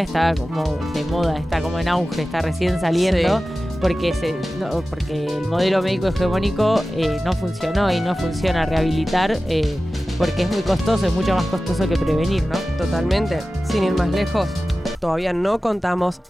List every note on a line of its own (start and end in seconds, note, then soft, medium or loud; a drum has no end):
0.00 0.07 E3 medium
0.00 0.08 B3 medium
0.00 0.08 D4 medium
0.00 0.09 A4 medium
0.00 0.91 A4 medium
0.07 0.66 E3 medium
0.07 0.66 B3 medium
0.07 0.66 D4 medium
0.07 0.66 A4 medium
0.07 closed hi-hat medium
0.22 0.33 E2 medium
0.37 kick medium
0.37 closed hi-hat medium
0.51 0.60 E3 medium
0.51 0.60 D4 medium
0.51 0.60 A4 medium
0.65 0.88 E2 medium
0.65 1.55 B4 medium
0.65 kick medium
0.65 closed hi-hat medium
0.79 0.98 E3 medium
0.79 1.03 E3 medium
0.79 1.03 B3 medium
0.79 0.98 D4 medium
0.79 1.03 D4 medium
0.79 0.98 A4 loud
0.79 1.04 A4 medium
0.94 snare loud
0.94 closed hi-hat medium
1.09 1.44 E3 medium
1.09 1.44 B3 medium
1.09 1.44 D4 medium
1.09 1.44 A4 medium
1.09 kick medium
1.23 1.46 D2 medium
1.23 kick medium
1.23 closed hi-hat medium
1.52 1.75 E2 medium
1.52 1.76 E3 medium
1.52 1.76 B3 medium
1.52 1.76 D4 medium
1.52 1.76 G#4 medium
1.52 2.42 D5 medium
1.52 kick loud
1.52 crash medium
1.81 1.93 E3 medium
1.81 1.93 B3 medium
1.81 1.93 D4 medium
1.81 1.94 G#4 medium
1.81 kick medium
1.81 closed hi-hat medium
1.95 2.89 E3 medium
1.95 2.08 E3 medium
1.95 2.89 B3 medium
1.95 2.89 D4 medium
1.95 2.89 G#4 medium
1.95 closed hi-hat soft
2.12 snare loud
2.38 2.70 E2 medium
2.38 2.65 E5 medium
2.38 closed hi-hat medium
2.55 closed hi-hat soft
2.67 2.91 E3 loud
2.67 3.27 E5 medium
2.67 kick medium
2.67 closed hi-hat medium
2.84 closed hi-hat soft
2.98 snare soft
2.98 closed hi-hat medium
3.12 3.23 E2 medium
3.12 kick medium
3.12 closed hi-hat soft
3.24 3.38 D#2 medium
3.24 3.73 D3 medium
3.24 3.73 D#3 medium
3.24 3.73 A#3 medium
3.24 3.73 G4 medium
3.24 3.79 D#5 medium
3.24 snare loud
3.56 3.70 A#1 medium
3.56 closed hi-hat medium
3.70 3.81 C2 medium
3.70 closed hi-hat soft
3.81 4.07 D2 loud
3.81 4.07 D3 medium
3.81 4.08 A3 medium
3.81 4.08 C#4 medium
3.81 4.08 F#4 medium
3.81 4.13 C#5 medium
3.81 kick loud
3.81 closed hi-hat medium
3.99 closed hi-hat soft
4.11 4.25 D3 medium
4.11 4.25 A3 medium
4.11 4.25 C#4 medium
4.11 4.26 F#4 medium
4.11 5.32 D5 loud
4.11 kick medium
4.11 closed hi-hat medium
4.27 5.22 C#3 medium
4.27 4.39 D3 medium
4.27 5.21 D3 medium
4.27 5.21 A3 medium
4.27 4.35 F4 medium
4.27 closed hi-hat soft
4.36 5.25 F#4 medium
4.43 snare loud
4.71 4.94 D2 medium
4.71 closed hi-hat medium
4.86 closed hi-hat soft
5.00 5.23 D3 loud
5.00 kick medium
5.00 closed hi-hat medium
5.15 closed hi-hat soft
5.27 6.11 B4 medium
5.27 closed hi-hat medium
5.43 5.55 A2 medium
5.43 closed hi-hat soft
5.58 6.05 D3 medium
5.58 5.70 E3 medium
5.58 6.05 G#3 medium
5.58 6.05 C#4 medium
5.58 6.05 F#4 medium
5.58 snare loud
5.87 5.99 B2 medium
5.87 closed hi-hat medium
6.01 6.13 G#1 medium
6.01 closed hi-hat soft
6.15 6.39 A1 loud
6.15 6.40 E3 medium
6.15 6.40 A3 medium
6.15 6.40 C#4 medium
6.15 6.40 G#4 medium
6.15 7.05 C#5 medium
6.15 kick loud
6.15 closed hi-hat medium
6.45 6.57 E3 medium
6.45 6.57 A3 medium
6.45 6.57 C#4 medium
6.45 6.57 G#4 medium
6.45 kick medium
6.45 closed hi-hat medium
6.59 6.71 A2 medium
6.59 7.52 E3 medium
6.59 7.53 A3 medium
6.59 7.53 C#4 medium
6.59 7.53 G#4 medium
6.59 closed hi-hat soft
6.76 snare loud
7.02 7.25 A1 medium
7.02 7.59 E5 loud
7.02 closed hi-hat medium
7.18 closed hi-hat soft
7.32 7.55 A2 loud
7.32 kick loud
7.32 closed hi-hat medium
7.47 closed hi-hat soft
7.60 7.88 E5 loud
7.60 closed hi-hat medium
7.75 7.87 A1 medium
7.75 kick medium
7.75 closed hi-hat soft
7.89 8.01 A2 medium
7.89 8.16 F#5 loud
7.89 snare loud
8.18 8.30 E1 loud
8.18 8.65 E3 medium
8.18 8.25 G#3 medium
8.18 8.65 D4 medium
8.18 8.66 F#4 medium
8.18 8.25 E5 loud
8.18 closed hi-hat medium
8.25 8.69 A3 medium
8.33 8.48 F#1 medium
8.33 closed hi-hat soft
8.47 8.70 E1 loud
8.47 9.01 F#5 loud
8.47 kick loud
8.47 closed hi-hat medium
8.63 closed hi-hat soft
8.76 8.88 E3 medium
8.76 8.88 A3 medium
8.76 8.89 D4 medium
8.76 8.89 F#4 medium
8.76 kick medium
8.76 closed hi-hat medium
8.90 9.02 E2 medium
8.90 9.84 E3 medium
8.90 9.84 A3 medium
8.90 9.84 D4 medium
8.90 9.85 F#4 medium
8.90 closed hi-hat soft
9.07 snare loud
9.19 closed hi-hat soft
9.34 9.57 E1 medium
9.34 closed hi-hat medium
9.49 closed hi-hat soft
9.63 kick loud
9.63 snare medium
9.77 9.89 E2 medium
9.92 10.04 C#2 medium
9.92 snare medium
10.07 10.18 B1 medium
10.07 snare medium
10.21 10.36 F#1 medium
10.21 10.75 D5 medium
10.21 snare medium
10.36 10.47 G#1 medium
10.36 snare medium
10.51 snare medium
10.65 10.76 A1 medium
10.65 snare medium
10.79 11.02 A1 loud
10.79 12.80 C#3 medium
10.79 11.14 E3 medium
10.79 12.80 E3 medium
10.79 11.14 A3 medium
10.79 14.95 A3 medium
10.79 11.14 C#4 medium
10.79 12.80 E4 loud
10.79 12.80 G#4 medium
10.79 11.14 G#4 medium
10.79 11.21 C#5 medium
10.79 kick loud
10.79 crash loud
10.94 snare soft
10.94 closed hi-hat soft
11.08 kick medium
11.08 closed hi-hat medium
11.21 11.45 A1 loud
11.21 11.68 E3 medium
11.21 11.69 A3 medium
11.21 11.69 C#4 medium
11.21 11.69 B4 medium
11.21 11.67 C#5 medium
11.21 closed hi-hat medium
11.38 snare loud
11.52 closed hi-hat soft
11.66 11.95 G#1 medium
11.66 11.73 B4 medium
11.66 closed hi-hat medium
11.80 12.73 E3 medium
11.80 12.73 A3 medium
11.80 12.74 C#4 medium
11.80 12.74 G#4 medium
11.80 closed hi-hat medium
11.95 12.18 A1 loud
11.95 12.49 C#5 medium
11.95 kick loud
11.95 closed hi-hat medium
12.10 closed hi-hat soft
12.24 12.47 B1 medium
12.24 snare soft
12.24 closed hi-hat medium
12.38 kick medium
12.38 closed hi-hat soft
12.54 13.13 D5 medium
12.54 snare loud
12.68 12.79 C#2 medium
12.80 12.97 D2 medium
12.80 14.95 D3 medium
12.80 14.95 F3 medium
12.80 13.63 F3 medium
12.80 14.95 B3 medium
12.80 13.63 B3 medium
12.80 13.63 D4 medium
12.80 14.95 F4 medium
12.80 13.63 A4 medium
12.80 open hi-hat medium
12.96 13.08 C#2 medium
12.96 closed hi-hat soft
13.11 13.33 D2 loud
13.11 13.65 F5 medium
13.11 kick loud
13.11 closed hi-hat medium
13.25 snare soft
13.25 closed hi-hat soft
13.40 closed hi-hat medium
13.54 13.77 D2 medium
13.54 closed hi-hat soft
13.69 14.14 C#5 medium
13.69 snare loud
13.83 13.95 F3 medium
13.83 13.95 B3 medium
13.83 13.95 D4 medium
13.83 13.95 A4 medium
13.97 14.27 C#2 medium
13.97 14.90 F3 medium
13.97 14.90 B3 medium
13.97 14.91 D4 medium
13.97 14.91 A4 medium
13.97 kick medium
13.97 closed hi-hat medium
14.12 14.84 D5 loud
14.12 closed hi-hat soft
14.27 14.49 D2 loud
14.27 closed hi-hat medium
14.42 closed hi-hat soft
14.55 14.78 E2 medium
14.55 closed hi-hat medium
14.70 kick medium
14.70 closed hi-hat soft
14.85 14.95 D5 loud
14.85 snare loud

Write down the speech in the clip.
está como de moda, está como en auge, está recién saliendo, porque se, no, porque el modelo médico hegemónico eh, no funcionó y no funciona rehabilitar eh, porque es muy costoso, es mucho más costoso que prevenir, ¿no? Totalmente. Sin ir más lejos, todavía no contamos.